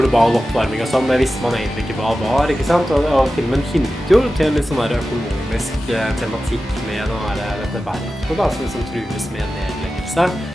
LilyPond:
<<
  \new Staff \with { instrumentName = "Lead electric guitar" } { \time 4/4 \key g \major \tempo 4 = 205 r8 a''4. g''8 fis''4 g''8~ | g''2. r4 | r1 | r1 |
r1 | r1 | r8 c''4 d''4 r8 e''8 e''8 | fis''8 g''8 g''2~ g''8 r8 |
a''4. fis''4 fis''8 e''8 d''8 | }
  \new Staff \with { instrumentName = "Distorted electric guitar" } { \clef bass \time 4/4 \key g \major <d a d'>4. <d a d'>4. <d a d'>4 | <g, d g>4. <g, d g>4. <g, d g>4 | <g, d g>4 <g, d g>4 <g, d g>4 <g, d g>4 | <g, d g>4 <g, d g>4 <g, d g>4 <g, d g>8 r8 |
<d a d'>4 <d a d'>4 <d a d'>4 <d a d'>8 r8 | <c g c'>4 <c g c'>4 <c g c'>4 <c g c'>4 | <c g c'>4 <c g c'>4 <c g>8 r8 <c g>8 r8 | <c g c'>4 <c g c'>4 <c g>8 r8 <c g>8 r8 |
<d a d'>4 <d a d'>4 <d a>8 r8 <d a>8 r8 | }
  \new Staff \with { instrumentName = "Distorted electric guitar" } { \clef bass \time 4/4 \key g \major <d a d'>4. <d a d'>2~ <d a d'>8 | <g, d g>4. <g, d g>2~ <g, d g>8 | r1 | r1 |
<d a d'>4. <d a d'>2 <c g c'>8~ | <c g c'>4 <c g c'>2~ <c g c'>8 r8 | <c g c'>2 <c g c'>2 | <c g c'>2 <c g c'>2 |
<d a d'>2 <d a d'>2 | }
  \new Staff \with { instrumentName = "Overdriven electric guitar" } { \clef bass \time 4/4 \key g \major <d fis a d'>2.~ <d fis a d'>8 <d fis a d'>8 | <g, d g b d'>2.~ <g, d g b d'>8 <g, d g b d'>8 | <g, d g b d'>4 <g, d g b d'>4 <g, d g b d'>4 <g, d g b d'>4 | <g, d g b d'>4 <g, d g b d'>4 <g, d g b d'>4 <g, d g b d'>8 r8 |
<d fis a d'>4 <d fis a d'>4 <d fis a d'>4 <d fis a d'>8 r8 | <c g c' e'>4 <c g c' e'>4 <c g c' e'>4 <c g c' e'>4 | <c g c'>4 <c g c'>4 <c g>8 r8 <c g>8 r8 | <c g c'>4 <c g c'>4 <c g>8 r8 <c g>8 r8 |
<d fis a>4 <d fis a>4 <d fis>8 r8 <d fis>8 r8 | }
  \new Staff \with { instrumentName = "Picked electric bass" } { \clef bass \time 4/4 \key g \major d,8 d,8 a,8 a,,8 d,8 c8 d,8 fis,,8 | g,,8 g,8 g,,8 g,,8 g,,8 g,,8 d,4 | g,,8 g,8 g,,8 g,,8 g,,8 d,8 e,8 g,,8 | g,,4 e,8 g,,8 g,,8 g,,8 g,,8 d,8 |
d,8 d8 d,8 d,8 d,8 a,,8 c8 c,8 | c,4 a,8 c,8 c,8 c,8 c,8 c,8 | c,8 c,8 c,8 c,8 c,8 a,,8 c,4 | c,8 c,8 c,4 c,8 c,8 c,8 cis,8 |
d,8 d,8 d,8 d,8 d,8 c,8 d,4 | }
  \new DrumStaff \with { instrumentName = "Drums" } \drummode { \time 4/4 <cymc bd>8 cymc8 <cymc sn>8 <cymc bd>8 <cymc bd>8 cymc8 <cymc sn>8 cymc8 | <cymc bd>8 cymc8 <cymc sn>8 <cymc bd>8 <cymc bd>8 cymc8 sn8 sn8 | <cymc bd>8. bd16 <hho sn>4 <hho bd>8. bd16 <hho sn>4 | <hho bd>8. bd16 <hho sn>4 <hho bd>8. bd16 <hho sn>8 bd8 |
hho8. bd16 <hho sn>4 <hho bd>8. bd16 <hho sn>8 <cymc bd>8 | r8. bd16 <hho sn>4 <hho bd>8. bd16 <hho sn>8 sn8 | <hho bd>8. bd16 <hho sn>8 bd8 <hho bd>4 <hho sn>4 | <hho bd>8. bd16 <hho sn>8 bd8 <hho bd>4 <hho sn>4 |
<hho bd>8. bd16 <hho sn>8 bd8 <hho bd>4 <hho sn>4 | }
>>